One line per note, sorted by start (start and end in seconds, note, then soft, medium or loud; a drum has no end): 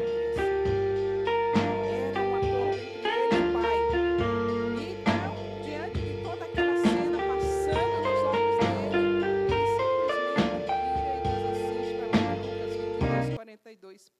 0.00 0.61 D2 medium
0.00 2.39 A#3 medium
0.00 2.38 F4 medium
0.00 0.35 A#4 medium
0.00 2.39 A5 medium
0.07 ride soft
0.35 1.23 G4 medium
0.35 kick medium
0.35 ride medium
0.65 1.50 G1 medium
0.65 kick medium
0.65 ride medium
0.96 ride soft
1.25 2.12 A#4 medium
1.25 ride soft
1.53 2.38 G1 medium
1.53 1.72 G2 soft
1.53 1.72 F3 soft
1.53 1.72 A#3 medium
1.53 1.71 D4 medium
1.53 snare loud
1.53 ride medium
1.83 ride medium
2.13 2.72 G4 medium
2.13 ride medium
2.42 2.69 G1 medium
2.42 5.93 A#3 medium
2.42 5.93 F4 medium
2.42 5.92 A4 medium
2.42 kick medium
2.42 ride medium
2.72 ride medium
3.02 3.32 A#4 medium
3.02 ride medium
3.30 4.15 D2 medium
3.30 3.49 G2 soft
3.30 3.49 F3 soft
3.30 3.48 A#3 medium
3.30 3.48 D4 medium
3.30 3.61 F4 medium
3.30 snare medium
3.30 ride medium
3.60 3.91 A#4 medium
3.60 ride medium
3.89 kick medium
3.89 ride medium
3.93 4.20 F4 medium
4.18 5.03 G1 medium
4.18 4.77 A#3 medium
4.18 kick medium
4.18 ride medium
4.48 ride medium
4.77 ride medium
5.06 5.92 G1 medium
5.06 5.25 G2 medium
5.06 5.25 F3 medium
5.06 5.25 A#3 medium
5.06 5.24 D4 medium
5.06 snare loud
5.06 ride medium
5.36 ride soft
5.66 ride soft
5.94 6.22 G1 medium
5.94 kick medium
5.94 ride medium
5.99 9.47 F4 medium
5.99 9.47 A4 medium
5.99 9.47 A#4 medium
6.24 ride medium
6.54 7.13 F4 medium
6.54 kick medium
6.54 ride soft
6.83 7.68 D2 medium
6.83 7.02 G2 medium
6.83 7.02 F3 medium
6.83 7.02 A#3 medium
6.83 7.02 D4 medium
6.83 snare medium
6.83 ride medium
7.13 ride medium
7.19 7.73 G4 medium
7.42 kick medium
7.42 ride medium
7.72 8.57 G1 medium
7.72 8.03 A#4 medium
7.72 kick medium
7.72 ride medium
8.02 8.32 C5 medium
8.02 ride medium
8.32 8.61 A#4 medium
8.32 snare soft
8.32 ride medium
8.59 9.45 G1 medium
8.59 8.78 G2 soft
8.59 8.78 F3 medium
8.59 8.78 A#3 medium
8.59 8.77 D4 medium
8.59 snare medium
8.59 ride medium
8.90 9.21 F4 medium
8.90 ride medium
9.19 9.50 G4 medium
9.19 ride soft
9.48 9.76 G1 medium
9.48 12.99 A#3 medium
9.48 12.99 F4 medium
9.48 12.99 A4 medium
9.48 9.79 A#4 medium
9.48 kick medium
9.48 ride medium
9.78 10.07 C5 medium
9.78 ride medium
10.08 10.66 D5 medium
10.08 ride soft
10.36 11.21 D2 medium
10.36 10.56 G2 soft
10.36 10.55 F3 medium
10.36 10.55 A#3 medium
10.36 10.54 D4 medium
10.36 snare medium
10.36 ride medium
10.66 12.41 G5 medium
10.66 ride medium
10.95 kick medium
10.95 ride medium
11.24 12.09 G1 medium
11.24 kick medium
11.24 ride medium
11.54 ride medium
11.83 ride medium
12.13 12.98 G1 medium
12.13 12.32 G2 medium
12.13 12.32 F3 medium
12.13 12.31 A#3 medium
12.13 12.31 D4 medium
12.13 snare loud
12.13 ride medium
12.42 ride medium
12.71 ride medium
13.00 13.28 C2 medium
13.00 13.19 C3 medium
13.00 13.20 G3 medium
13.00 13.20 A#3 medium
13.00 13.37 D4 medium
13.00 13.37 D#4 medium
13.00 13.20 D#4 medium
13.00 13.37 A#4 medium
13.00 kick loud
13.00 ride medium
13.30 ride medium